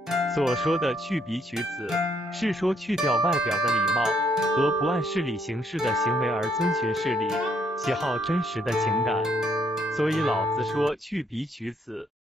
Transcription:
guzheng
Already playing: G3 A3 C4 D4 G5
0.07 F3
0.11 F5
0.47 D5
1.56 G5
1.89 F3 F5
2.37 D5
2.98 D5
3.33 C5
3.51 D5
3.68 C5
3.88 C5
4.05 A4
4.37 G3
4.42 G4
5.79 A4
5.83 G3 G4
6.43 A4
6.61 C5
6.96 A4
7.29 G3 G4
7.84 F4
8.00 G4
8.68 A2 A4
9.25 C5
9.43 D5
9.77 C5
10.11 A2 A4
10.68 G4

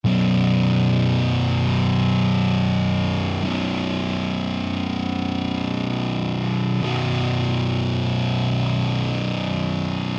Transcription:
distorted electric guitar
0.05 B1 F#2 B2
3.43 B1 F#2 B2
6.82 B1 F#2 B2

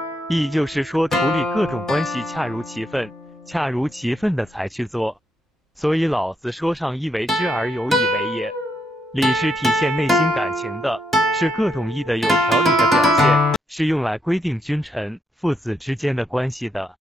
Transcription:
koto
Already playing: A3 E4 A4 B4
1.11 F3 F4
1.88 D4
7.29 A4
7.91 B4
8.56 A#4
8.71 A4
9.22 A4
9.65 A4
10.09 F4
11.13 A4
12.23 A4
12.30 F4
12.52 F4
12.66 E4
12.79 F4
12.92 D4
13.04 E4
13.18 D3 D4

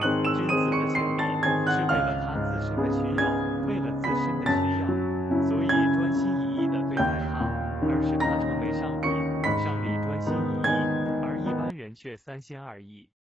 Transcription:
grand piano
Already playing: G#2 G#3 C6 C#6 D#6 C7 C#7 D#7
0.01 D#3 C4 G#4 F#6 F#7
0.25 E6 E7
0.49 D#3 C4 G#4 D#6 D#7
0.72 C#6 C#7
0.95 D#3 C6 C7
1.19 A5 A6
1.43 D#3 C4 G#4 G#5 G#6
1.67 F#5 F#6
1.89 C#2 F5 F6
2.35 G#2
2.77 C#3 B3 G#4
3.18 C#3 B3 G#4 G#5 G#6
3.62 C#3
4.04 C#3 B3 G#4 B5 B6
4.46 F#2 A5 A6
4.89 F#3
5.30 C#3 C#4 E4
5.69 C#3 C#4 E4 G#5 G#6
6.15 C#3
6.57 C#3 C#4 E4
6.97 D#2 G5 G6
7.41 A#2
7.82 D#3 C#4 D#4
8.20 D#3 C#4 D#4 A#5 A#6
8.63 D#3
9.03 D#3 C#4 D#4 C#6 C#7
9.44 G#2 B5 B6
9.86 G#3
10.27 D#3 B3 D#4
10.64 D#3 B3 D#4 G#5 G#6
11.06 D#3
11.45 D#3 B3 D#4

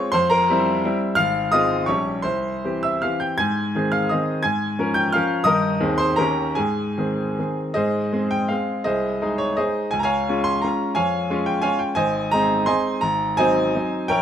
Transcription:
grand piano
Already playing: F4 C#5 C#6
0.12 F2 C5 C6
0.30 A#4 A#5
0.50 G3 C4 E4
0.85 G3 C4 E4
1.15 G#1 F5 F6
1.52 G#3 C4 F4 D#5 D#6
1.86 A#1 G3 C#4 G4 C#5 C#6
2.22 C2 C5 C6
2.65 E3 C4 G4
2.83 E5 E6
3.02 E3 C4 G4 F5 F6
3.20 G5 G6
3.38 G#2 G#5 G#6
3.75 D#3 C4 G#4
3.92 F5 F6
4.09 D#3 C4 G#4 D#5 D#6
4.43 G#2 G#5 G#6
4.79 F3 C#4 A#4
4.94 G5 G6
5.13 F3 C#4 A#4 F5 F6
5.44 G2 D#3 D#4 A#4 D#5 D#6
5.80 D#2 D#3 C4 G#4
5.98 C5 C6
6.16 D#2 D#3 C#4 G4 A#4 A#5
6.55 G#2 G#4 G#5
6.98 D#3 C4 G#4
7.39 D#3 C4 G#4
7.74 G#2 G#4 C5 D#5
8.12 G#3 C4 G#4
8.31 G5
8.48 G#3 C4 G#4 F5
8.84 C2 G#4 C5 D#5
9.22 G#3 D#4 G#4
9.38 C#5
9.57 G#3 D#4 G#4 C5 D#5
9.91 C#2 G#5
9.99 G#5 A#5
10.04 C#5 F5
10.29 G#3 C#4 F4
10.44 C6
10.62 G#3 C#4 F4 A#5
10.95 F2 C#5 F5 G#5
11.30 G#3 C#4 F4
11.46 G5
11.62 G#3 C#4 F4 C#5 F5 G#5
11.79 G5
11.95 G#1 C5 D#5 G#5
12.31 G#3 C4 D#4 A#5
12.66 G#3 C4 D#4 D#5 G#5 C6
13.01 G#1 A#5
13.37 F#3 C4 D#4 C5 D#5 G#5
13.76 F#3 C4 D#4
14.08 A#1 A#4 C#5 G5

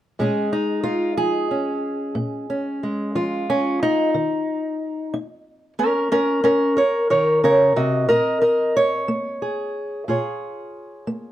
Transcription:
steel-string acoustic guitar
0.19 A#2 G#3 C#4 G#4
0.53 D#4
0.83 F4
1.17 F3 G#4
1.51 C#4
2.15 A#2
2.50 C#4
2.83 G#3
3.15 F3 F4
3.50 C#4
3.83 D#4
4.14 D#3
5.14 D#4
5.79 C#4 A#4
6.12 C#4 A#4
6.44 C#4 A#4
6.77 A#4 C#5
7.10 D#3 A#4 C#5
7.44 C#3 A#4 C#5
7.76 C3 F#4 D#5
8.09 A#2 A#4 D#5
8.42 A#4 D#5
8.77 C#5
9.08 A#3
9.42 G#4
10.08 A#2 F4 G#4 C#5
11.07 A#3

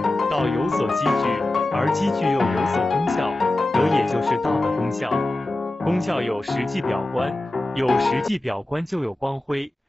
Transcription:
upright piano
0.04 F#3 G#3 D#4 A#4 A#5
0.19 C5 C6
0.38 D#2 D#3
0.72 F#3 G#3 D#4 C#5 C#6
0.89 D#5 D#6
1.06 C#2 C#3 C#5 C#6
1.23 C5 C6
1.40 F3 G#3 C#4
1.55 C#5 C#6
1.71 G#1 G#2
1.87 A#4 A#5
2.06 F3 G#3 C#4
2.23 G#4 G#5
2.40 F#1 F#2
2.57 G#4 G#5
2.73 F#3 A#3 C#4 F#4 F#5
2.90 G#4 G#5
3.07 C#2 C#3
3.40 F#3 A#3 C#4 A#4 A#5
3.58 C5 C6
3.74 G#1 G#2 A#4 A#5
3.91 G#4 G#5
4.10 F3 G#3 C#4
4.26 A#4 A#5
4.44 G#1 G#2
4.62 C5 C6
4.77 F#3 G#3 D#4
5.11 C#2 C#3 C#5 C#6
5.46 F3 G#3 C#4
5.80 G#1 G#2
6.15 F3 G#3 C#4
6.48 C#2 C#3
6.84 C2 C3
7.18 A#1 A#2
7.53 C2 C3
7.88 C#2 C#3 G#4 G#5
8.05 A#4 A#5
8.25 F3 G#3 C#4

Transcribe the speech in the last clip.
道有所积聚，而积聚又有所功效。德也就是道的功效，功效有实际表观，有实际表观就有光辉。